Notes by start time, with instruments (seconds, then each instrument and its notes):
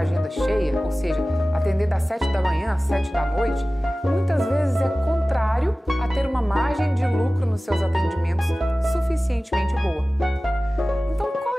Already playing: sub bass F#2, steel pan B3 D#4 F#4 D#5
0.16 steel pan D#5
0.36 sub bass G#1, steel pan C4 D#4 G#4
0.40 steel pan C5
0.72 steel pan C4 D#4 G#4 D#5
0.83 sub bass G#1
1.10 steel pan D#5
1.18 steel pan C4 D#4 G#4 D#5
1.27 sub bass D#2, steel pan D#5
1.34 steel pan D#5
1.40 steel pan D#5
1.47 steel pan D#5
1.54 steel pan D#5
1.62 steel pan D#5
2.21 sub bass C#2, steel pan C#4 F4 G#4 B5
2.45 steel pan A#5
2.66 sub bass C#2
2.89 steel pan C#4 F4 G#4 G#5
3.13 sub bass G#1, steel pan F5
3.38 steel pan F5
3.48 steel pan C#4 F4 G#4
3.84 steel pan F5
4.03 sub bass F#2, steel pan C#4 F#4 A#4 C#5
4.38 steel pan C#4 F#4 A#4 E5
4.50 sub bass F#2
4.75 steel pan E5
4.83 steel pan C#4 F#4 A#4 E5
4.91 steel pan E5
4.95 sub bass C#2, steel pan E5
5.07 steel pan E5
5.14 steel pan E5
5.22 steel pan E5
5.28 steel pan E5
5.87 sub bass B1, steel pan D#4 F#4 B4 C#6
6.10 steel pan B5
6.33 sub bass B1
6.55 steel pan D#4 F#4 B4 A#5
6.78 sub bass F#2, steel pan F#5
7.02 steel pan F#5
7.13 steel pan D#4 F#4 B4
7.70 sub bass E2, steel pan E4 G#4 B4 B5
7.95 steel pan A#5
8.03 steel pan E4 G#4 B4
8.16 sub bass E2
8.39 steel pan G#5
8.49 steel pan E4 G#4 B4
8.60 sub bass B1, steel pan E5
8.84 steel pan E5
9.52 sub bass C#2, steel pan F4 G#4 C#5 A#5
9.77 steel pan G#5
9.98 sub bass C#2
10.20 steel pan F4 G#4 C#5 F#5
10.43 sub bass G#1, steel pan F5
10.78 steel pan F4 G#4 C#5 D#5
10.89 steel pan C#5
11.24 steel pan C#5
11.35 steel pan C#5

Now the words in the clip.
agenda cheia, ou seja, atender das 7 da manhã às 7 da noite, muitas vezes é contrário a ter uma margem de lucro nos seus atendimentos suficientemente boa. Então, qual